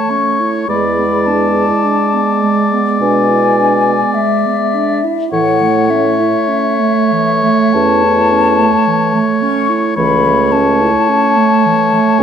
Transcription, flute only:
Already playing: A5
0.10 C#6
0.68 B5
1.26 A5
2.99 G#5
4.14 E5
5.32 F#5
5.90 E5
7.73 A5
9.41 C#6
9.96 B5
10.52 A5
12.18 G#5

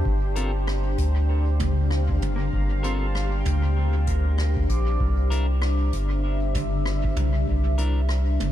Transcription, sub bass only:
0.05 G1
0.98 D2
2.22 G1
2.53 G1
3.46 D2
4.69 A#1
5.00 C2
5.93 G1
7.16 C2
7.48 C2
8.40 G1

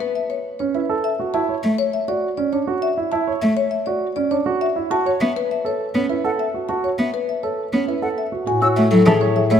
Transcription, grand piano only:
0.60 C#4
0.75 E4
0.89 A4
1.20 F#4
1.34 E4
1.49 C#5
2.08 F#4
2.38 C#4
2.53 D4
2.67 F#4
2.97 E4
3.12 E4
3.27 C#5
3.87 F#4
4.16 C#4
4.31 D4
4.46 F#4
4.76 E4
4.91 F#4
5.06 C#5
5.65 A4
5.95 C#4
6.09 E4
6.24 A4
6.54 F#4
6.69 F#4
6.84 C#5
7.43 A4
7.73 C#4
7.88 E4
8.02 A4
8.32 F#4
8.47 F#4
8.62 F#4
8.77 C#5
8.92 E4
9.06 G#4
9.21 C#5
9.37 G#4
9.51 E4

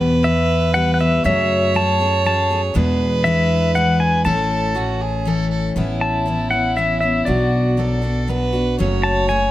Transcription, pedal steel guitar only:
0.24 E5
0.74 F#5
0.94 F#5
1.01 E5
1.26 E5
1.76 A5
2.26 A5
3.24 E5
3.75 F#5
4.00 G#5
4.25 A5
6.01 A5
6.51 F#5
6.77 E5
7.00 E5
7.25 D5
9.03 A5
9.29 G#5

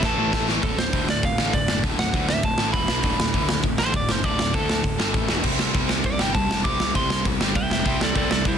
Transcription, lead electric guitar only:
0.04 A4 A5
0.63 A4
0.78 C5
1.10 D5
1.25 F5
1.54 D5
1.99 F#5
2.30 E5
2.45 A5
2.73 B5
3.79 C5
3.96 D5
4.11 C5
4.24 D5
4.55 A4
6.06 D5
6.21 G5
6.35 A5
6.64 D6
6.96 C6
7.56 E5 G5
7.72 E5 G5
7.87 E5 G5
8.03 A4 D5
8.16 A4 D5
8.31 A4 D5
8.48 E4 C5

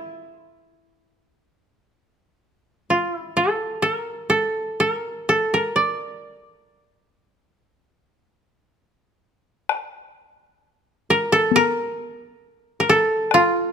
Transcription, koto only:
Already playing: E4 A4 A#4 D5
2.90 F4
3.14 E4
3.37 A4
3.82 A4
3.93 A#4
4.30 A4
4.80 A4
4.91 A#4
5.29 A4
5.54 A#4
5.76 D5
6.97 D#5
7.30 D5
7.65 D#5
7.98 D5
11.10 A#4
11.32 A4
11.56 A#4
12.80 A#4
12.89 A4
13.34 F4

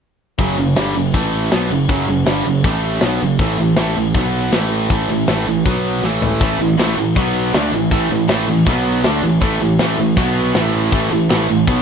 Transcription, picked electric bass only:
0.39 F#1
0.58 F#1
0.77 G1
0.96 F#1
1.14 A1
1.53 B1
1.71 F#1
1.89 F#1
2.08 F#1
2.26 G1
2.45 F#1
2.64 A1
3.02 B1
3.21 F#1
3.39 A1
3.59 A1
3.77 A1
3.97 A1
4.15 B1
4.53 A1
4.90 A1
5.09 A1
5.29 A1
5.47 A1
5.66 B1
6.03 A1
6.41 A1
6.59 A1
6.78 A1
6.97 A1
7.16 B1
7.53 D2
7.72 A1
7.91 A1
8.10 A1
8.29 A1
8.48 A1
8.67 B1
9.04 D2
9.22 A1
9.42 A1
9.61 A1
9.79 A1
9.98 A1
10.17 B1
10.55 A1
10.92 A1
11.11 A1
11.30 A1
11.49 A1
11.67 B1

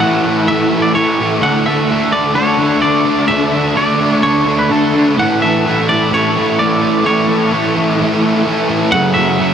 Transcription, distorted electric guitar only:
0.01 A2 E3 A3
0.25 E3 A3
0.48 A2 E3 A3
0.71 E3 A3
0.95 A2 E3 A3
1.19 E3 A3
1.41 D3 A3 D4
1.65 A3 D4
1.89 D3 A3 D4
2.13 A3 D4
2.35 D3 A3 D4
2.59 A3 D4
2.82 D3 A3 D4
3.05 A3 D4
3.29 D3 A3 D4
3.54 A3 D4
3.75 D3 A3 D4
4.00 A3 D4
4.23 D3 A3 D4
4.47 A3 D4
4.70 D3 A3 D4
4.93 A3 D4
5.18 A2 E3 A3
5.42 E3 A3
5.66 A2 E3 A3
5.89 E3 A3
6.11 A2 E3 A3
6.36 E3 A3
6.59 A2 E3 A3
6.82 E3 A3
7.05 A2 E3 A3
7.27 E3 A3
7.52 A2 E3 A3
7.75 E3 A3
7.99 A2 E3 A3
8.22 E3 A3
8.44 A2 E3 A3
8.68 E3 A3
8.92 F#2 C#3 F#3
9.15 C#3 F#3
9.39 F#2 C#3 F#3

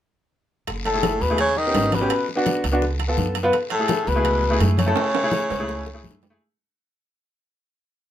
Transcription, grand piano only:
0.94 A3 E4 G#4
1.30 A3 E4 G#4
1.66 B3 C#4 G4
2.00 B3 C#4 G4
2.36 B3 D4 F#4
2.72 B3 D4 F#4
3.08 B3 F4 A4
3.43 B3 F4 B4
3.79 A3 E4 G#4
4.16 A3 E4 G#4
4.50 A3 E4 G#4
4.86 A3 E4 A4
5.23 A3 E4 G#4
5.59 A3 E4 G#4
5.94 A3 E4 G#4
6.30 A3 E4 G#4

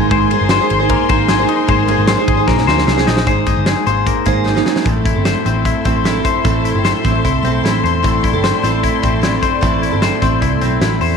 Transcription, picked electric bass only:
Already playing: G#1
0.41 G1
0.71 G#1
1.10 G#1
1.69 G#1
1.98 G#1
2.28 G#1
2.48 A#1
2.68 D2
2.87 C2
3.07 A#1
3.27 G#1
3.57 G1
3.87 G#1
4.27 G#1
4.86 A1
5.16 G1
5.46 A1
5.85 A1
6.45 A1
6.75 G1
7.05 A1
7.25 C2
7.44 B1
7.64 A1
7.84 E2
8.05 A1
8.33 G1
8.64 A1
9.03 A1
9.63 A1
9.93 G1
10.22 A1
10.42 C2
10.62 B1
10.82 A1
11.01 E2

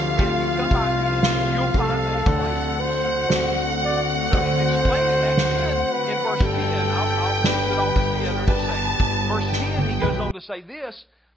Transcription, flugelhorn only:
Already playing: F4
1.77 A4
2.80 C5
3.85 D5
4.37 C5
5.92 B4
6.45 A4
7.49 B4

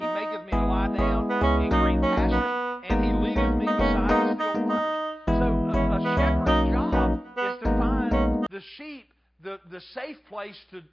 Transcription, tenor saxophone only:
Already playing: D#4
1.00 C#4
1.29 B3
1.43 C#4
1.72 D#4
2.02 C#4
2.32 B3
3.37 C#4
3.67 D#4
3.80 C#4
4.10 D#4
4.40 D#4
4.69 D#4
5.75 C#4
6.05 B3
6.18 C#4
6.48 D#4
6.94 B3
7.37 B3
8.13 C#4
8.43 D#4

